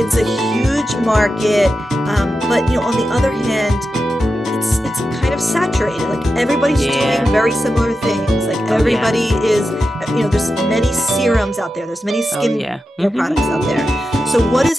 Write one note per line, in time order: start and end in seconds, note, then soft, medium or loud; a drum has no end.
0.00 0.11 G5 medium
0.00 0.11 B5 medium
0.00 0.11 D6 medium
0.00 closed hi-hat medium
0.00 high conga medium
0.12 0.34 A2 loud
0.12 0.27 E3 medium
0.12 0.27 A3 medium
0.12 0.27 C#4 medium
0.12 0.25 F#4 medium
0.12 2.15 F#5 medium
0.12 1.13 A5 medium
0.12 1.14 C#6 medium
0.12 muted clean electric guitar stroke medium
0.12 kick medium
0.12 closed hi-hat soft
0.12 shekere medium
0.26 0.39 A3 soft
0.26 0.39 C#4 soft
0.26 0.38 F#4 medium
0.26 0.37 B4 medium
0.38 0.80 A2 medium
0.38 0.55 E3 medium
0.38 0.55 A3 medium
0.38 0.56 C#4 medium
0.38 0.56 F#4 medium
0.38 0.51 A4 medium
0.38 cross-stick medium
0.38 closed hi-hat soft
0.38 low agogo medium
0.38 shekere medium
0.51 0.63 G4 medium
0.51 closed hi-hat medium
0.63 kick medium
0.63 closed hi-hat medium
0.63 high conga medium
0.63 shekere medium
0.77 cross-stick medium
0.77 low agogo medium
0.89 1.10 E2 medium
0.89 1.06 E3 medium
0.89 1.06 A3 medium
0.89 1.07 C#4 medium
0.89 1.07 F#4 medium
0.89 closed hi-hat soft
0.89 low conga medium
0.89 shekere medium
1.03 closed hi-hat soft
1.13 1.27 D2 loud
1.13 1.32 E3 medium
1.13 1.32 A3 medium
1.13 2.15 D6 medium
1.13 2.14 E6 medium
1.13 kick medium
1.13 cross-stick medium
1.13 closed hi-hat soft
1.13 low agogo medium
1.13 shekere medium
1.17 1.32 D4 medium
1.17 1.32 F#4 medium
1.28 1.80 A1 medium
1.40 1.55 E3 medium
1.40 1.55 A3 medium
1.40 1.55 D4 medium
1.40 1.54 F#4 medium
1.40 closed hi-hat soft
1.40 high conga medium
1.40 shekere medium
1.55 1.70 A3 soft
1.55 1.70 D4 medium
1.55 1.69 F#4 medium
1.55 closed hi-hat soft
1.65 kick medium
1.65 cross-stick medium
1.65 closed hi-hat soft
1.65 low conga medium
1.65 low agogo medium
1.65 shekere medium
1.80 high conga medium
1.90 2.12 D3 medium
1.90 2.08 E3 medium
1.90 2.08 A3 medium
1.90 2.09 D4 medium
1.90 2.09 F#4 medium
1.90 cross-stick medium
1.90 closed hi-hat soft
1.90 low conga medium
1.90 low agogo medium
1.90 shekere medium
2.06 closed hi-hat soft
2.06 high conga medium
2.15 2.38 E2 loud
2.15 2.31 E3 medium
2.15 2.31 B3 medium
2.15 2.32 E4 medium
2.15 2.31 G4 loud
2.15 4.18 G5 medium
2.15 4.18 B5 medium
2.15 3.17 E6 medium
2.15 kick medium
2.15 closed hi-hat soft
2.15 shekere medium
2.32 2.42 B3 soft
2.32 2.43 E4 soft
2.32 2.43 G4 medium
2.41 2.85 E2 medium
2.41 2.59 E3 medium
2.41 2.59 B3 medium
2.41 2.59 E4 medium
2.41 2.60 G4 medium
2.41 2.89 A4 medium
2.41 cross-stick medium
2.41 closed hi-hat soft
2.41 low agogo medium
2.41 shekere medium
2.56 closed hi-hat medium
2.67 kick medium
2.67 closed hi-hat soft
2.67 high conga medium
2.67 shekere medium
2.82 cross-stick medium
2.82 low agogo medium
2.92 3.14 E2 medium
2.92 3.09 E3 medium
2.92 3.09 B3 medium
2.92 3.10 E4 medium
2.92 3.10 G4 medium
2.92 3.17 B4 medium
2.92 closed hi-hat medium
2.92 low conga medium
2.92 shekere medium
3.08 closed hi-hat medium
3.17 3.30 G2 medium
3.17 3.35 B3 medium
3.17 3.35 D4 medium
3.17 3.91 G4 medium
3.17 3.35 G4 medium
3.17 4.19 D6 medium
3.17 kick medium
3.17 cross-stick medium
3.17 closed hi-hat medium
3.17 low agogo medium
3.17 shekere loud
3.32 3.62 D2 medium
3.43 3.58 B3 medium
3.43 3.59 D4 medium
3.43 3.57 G4 medium
3.43 closed hi-hat medium
3.43 low conga medium
3.43 shekere medium
3.58 3.74 D4 soft
3.58 3.72 G4 medium
3.58 closed hi-hat medium
3.69 kick medium
3.69 cross-stick medium
3.69 closed hi-hat soft
3.69 low conga medium
3.69 low agogo medium
3.69 shekere medium
3.83 high conga medium
3.94 4.16 E2 medium
3.94 4.11 B3 soft
3.94 4.12 D4 medium
3.94 4.12 G4 medium
3.94 4.20 B4 loud
3.94 cross-stick medium
3.94 closed hi-hat medium
3.94 low conga medium
3.94 low agogo medium
3.94 shekere medium
4.10 closed hi-hat medium
4.19 4.42 A2 loud
4.19 4.34 E3 medium
4.19 4.34 A3 medium
4.19 4.34 C#4 medium
4.19 4.32 F#4 medium
4.19 5.21 F#5 medium
4.19 5.21 A5 medium
4.19 5.21 C#6 medium
4.19 muted clean electric guitar stroke medium
4.19 kick medium
4.19 closed hi-hat soft
4.19 shekere medium
4.34 4.45 A3 soft
4.34 4.46 C#4 soft
4.34 4.46 F#4 medium
4.45 4.88 A2 medium
4.45 4.63 A3 medium
4.45 4.63 C#4 medium
4.45 4.63 F#4 medium
4.45 muted nylon-string guitar stroke medium
4.45 cross-stick medium
4.45 closed hi-hat soft
4.45 low agogo medium
4.45 shekere medium
4.61 closed hi-hat medium
4.71 kick medium
4.71 closed hi-hat soft
4.71 high conga medium
4.71 shekere medium
4.85 cross-stick medium
4.85 high conga medium
4.85 low agogo medium
4.96 5.18 E2 medium
4.96 5.13 E3 medium
4.96 5.14 A3 medium
4.96 5.14 C#4 medium
4.96 5.14 F#4 medium
4.96 closed hi-hat medium
4.96 low conga medium
4.96 shekere medium
5.11 closed hi-hat soft
5.11 low conga medium
5.22 5.35 D2 medium
5.22 5.39 E3 medium
5.22 5.39 A3 medium
5.22 5.39 D4 medium
5.22 5.39 F#4 medium
5.22 7.25 E5 medium
5.22 6.24 F#5 medium
5.22 6.24 D6 medium
5.22 kick medium
5.22 cross-stick medium
5.22 closed hi-hat medium
5.22 low agogo medium
5.22 shekere medium
5.36 5.88 A1 loud
5.47 5.62 E3 medium
5.47 5.62 A3 medium
5.47 5.61 D4 medium
5.47 5.60 F#4 medium
5.47 closed hi-hat soft
5.47 shekere medium
5.61 5.77 A3 soft
5.61 5.76 D4 medium
5.61 5.76 F#4 medium
5.61 closed hi-hat soft
5.73 kick medium
5.73 cross-stick medium
5.73 closed hi-hat soft
5.73 low conga medium
5.73 low agogo medium
5.73 shekere medium
5.87 high conga medium
5.98 6.20 D#2 medium
5.98 6.15 E3 medium
5.98 6.15 A3 medium
5.98 6.16 D4 medium
5.98 6.16 F#4 medium
5.98 cross-stick medium
5.98 closed hi-hat soft
5.98 low conga medium
5.98 low agogo medium
5.98 shekere medium
6.13 closed hi-hat soft
6.13 high conga medium
6.24 6.46 E2 medium
6.24 6.38 E3 medium
6.24 6.38 B3 medium
6.24 6.37 E4 loud
6.24 6.37 G4 medium
6.24 7.25 G5 medium
6.24 8.26 B5 medium
6.24 kick medium
6.24 closed hi-hat soft
6.24 shekere medium
6.38 6.50 B3 soft
6.38 6.50 E4 soft
6.38 6.50 G4 medium
6.49 6.92 E2 medium
6.49 6.66 E3 medium
6.49 6.67 B3 medium
6.49 6.67 E4 medium
6.49 6.67 G4 medium
6.49 6.97 B4 medium
6.49 cross-stick medium
6.49 closed hi-hat medium
6.49 low agogo medium
6.49 shekere medium
6.64 closed hi-hat soft
6.75 kick medium
6.75 closed hi-hat soft
6.75 high conga medium
6.75 shekere medium
6.89 cross-stick medium
6.89 low agogo medium
7.00 7.22 D2 medium
7.00 7.17 E3 medium
7.00 7.18 B3 medium
7.00 7.18 E4 medium
7.00 7.18 G4 medium
7.00 7.25 C#5 loud
7.00 closed hi-hat medium
7.00 low conga medium
7.00 shekere medium
7.15 closed hi-hat soft
7.25 7.38 G2 loud
7.25 7.43 B3 medium
7.25 7.43 D4 medium
7.25 7.43 G4 medium
7.25 7.98 B4 medium
7.25 8.27 D5 medium
7.25 8.27 G5 medium
7.25 kick medium
7.25 cross-stick medium
7.25 closed hi-hat soft
7.25 low agogo medium
7.25 shekere medium
7.41 7.93 D2 loud
7.51 7.65 B3 medium
7.51 7.66 D4 medium
7.51 7.64 G4 medium
7.51 closed hi-hat soft
7.51 shekere medium
7.65 7.81 D4 soft
7.65 7.80 G4 medium
7.65 closed hi-hat soft
7.76 kick medium
7.76 cross-stick medium
7.76 closed hi-hat soft
7.76 low conga medium
7.76 low agogo medium
7.76 shekere medium
8.02 8.24 G2 medium
8.02 8.19 B3 medium
8.02 8.19 D4 medium
8.02 8.28 D5 loud
8.02 muted nylon-string guitar stroke medium
8.02 cross-stick medium
8.02 closed hi-hat medium
8.02 low conga medium
8.02 low agogo medium
8.02 shekere medium
8.17 closed hi-hat medium
8.17 high conga medium
8.27 8.49 A2 loud
8.27 8.42 E3 medium
8.27 8.42 A3 medium
8.27 8.41 C#4 medium
8.27 8.40 F#4 medium
8.27 9.29 C#5 medium
8.27 8.53 C#5 medium
8.27 10.30 F#5 medium
8.27 9.29 A5 medium
8.27 kick medium
8.27 closed hi-hat soft
8.27 shekere medium
8.41 8.52 A3 soft
8.41 8.53 C#4 soft
8.41 8.53 F#4 soft
8.53 8.96 A2 loud
8.53 8.70 E3 medium
8.53 8.70 A3 medium
8.53 8.71 F#4 medium
8.53 muted nylon-string guitar stroke medium
8.53 cross-stick medium
8.53 closed hi-hat medium
8.53 low agogo medium
8.53 shekere medium
8.68 closed hi-hat medium
8.79 kick loud
8.79 closed hi-hat medium
8.79 high conga medium
8.79 shekere loud
8.93 cross-stick medium
8.93 low agogo medium
9.04 9.25 E2 medium
9.04 9.21 E3 medium
9.04 9.22 C#4 medium
9.04 9.22 F#4 medium
9.04 muted nylon-string guitar stroke medium
9.04 closed hi-hat medium
9.04 low conga medium
9.04 shekere medium
9.19 closed hi-hat medium
9.29 9.42 D2 loud
9.29 9.46 E3 medium
9.29 9.46 A3 medium
9.29 9.47 D4 medium
9.29 9.47 F#4 medium
9.29 10.32 D5 medium
9.29 11.33 E5 medium
9.29 kick medium
9.29 cross-stick medium
9.29 closed hi-hat medium
9.29 low agogo medium
9.29 shekere medium
9.44 9.74 A1 medium
9.54 9.70 E3 medium
9.54 9.70 A3 medium
9.54 9.70 D4 medium
9.54 9.68 F#4 medium
9.54 closed hi-hat soft
9.54 high conga medium
9.54 shekere medium
9.70 9.85 A3 soft
9.70 9.85 D4 medium
9.70 9.84 F#4 medium
9.70 closed hi-hat medium
9.81 kick medium
9.81 cross-stick medium
9.81 closed hi-hat soft
9.81 low conga medium
9.81 low agogo medium
9.81 shekere medium
9.95 high conga medium
10.06 10.28 D3 medium
10.06 10.23 E3 medium
10.06 10.24 A3 medium
10.06 10.24 D4 medium
10.06 10.24 F#4 medium
10.06 cross-stick medium
10.06 closed hi-hat medium
10.06 low conga medium
10.06 low agogo medium
10.06 shekere medium
10.21 closed hi-hat medium
10.21 high conga medium
10.32 10.53 E2 loud
10.32 10.46 G3 medium
10.32 10.47 B3 medium
10.32 10.46 E4 medium
10.32 10.45 G4 medium
10.32 11.33 B4 medium
10.32 11.33 G5 medium
10.32 kick medium
10.32 closed hi-hat soft
10.32 shekere medium
10.46 10.58 B3 soft
10.46 10.58 E4 soft
10.46 10.58 G4 medium
10.57 11.00 E2 medium
10.57 10.74 G3 medium
10.57 10.75 B3 medium
10.57 10.75 E4 medium
10.57 10.75 G4 medium
10.57 11.05 C#5 loud
10.57 cross-stick medium
10.57 closed hi-hat medium
10.57 low agogo medium
10.57 shekere medium
10.72 closed hi-hat medium
10.83 kick medium
10.83 closed hi-hat soft
10.83 high conga medium
10.83 shekere loud
10.97 cross-stick medium
10.97 low agogo medium
11.08 11.30 F#2 medium
11.08 11.25 B3 medium
11.08 11.26 E4 medium
11.08 11.26 G4 medium
11.08 11.33 D5 loud
11.08 muted nylon-string guitar stroke medium
11.08 closed hi-hat soft
11.08 low conga medium
11.08 shekere medium
11.23 closed hi-hat medium
11.34 12.06 B4 medium
11.34 kick medium
11.34 crash medium
12.10 12.35 D5 loud
12.35 12.51 C#5 medium
13.36 14.01 D2 loud
13.36 13.53 F#3 medium
13.36 13.54 A3 medium
13.36 13.54 E4 medium
13.36 13.61 A4 medium
13.36 14.38 D5 medium
13.36 14.69 E5 medium
13.36 14.38 F#5 medium
13.36 kick loud
13.36 snare medium
13.36 low conga medium
13.36 low agogo medium
13.36 shekere medium
13.62 13.77 F#3 medium
13.62 13.77 A3 medium
13.62 13.76 B4 medium
13.62 snare soft
13.62 high conga medium
13.62 low conga medium
13.62 shekere loud
13.66 13.75 E4 medium
13.76 13.92 A3 medium
13.76 13.91 E4 medium
13.76 13.87 A4 medium
13.76 snare medium
13.87 14.12 F#4 medium
13.87 kick medium
13.87 snare medium
13.87 low agogo medium
13.87 shekere medium
14.12 14.34 D2 medium
14.12 14.26 A4 medium
14.12 snare medium
14.12 high conga medium
14.12 low conga medium
14.12 low agogo medium
14.12 shekere loud
14.27 14.37 A4 medium
14.27 shekere soft
14.38 14.69 E2 loud
14.38 14.55 E3 medium
14.38 14.56 B3 medium
14.38 14.56 E4 medium
14.38 14.56 G4 medium
14.38 14.62 B4 medium
14.38 14.69 B4 medium
14.38 14.69 G5 medium
14.38 kick loud
14.38 snare soft
14.38 shekere medium
14.53 snare soft
14.63 14.69 E3 medium
14.63 14.69 B3 medium
14.63 14.69 E4 medium
14.63 14.69 A4 medium
14.63 snare medium
14.63 high conga medium
14.63 low agogo medium
14.63 shekere medium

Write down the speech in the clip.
it's a huge market um, but you know on the other hand it's it's kind of saturated like everybody's yeah. doing very similar things like everybody oh, yeah. is you know there's many serums out there there's many skin oh, yeah. mm-hmm. products out there so what is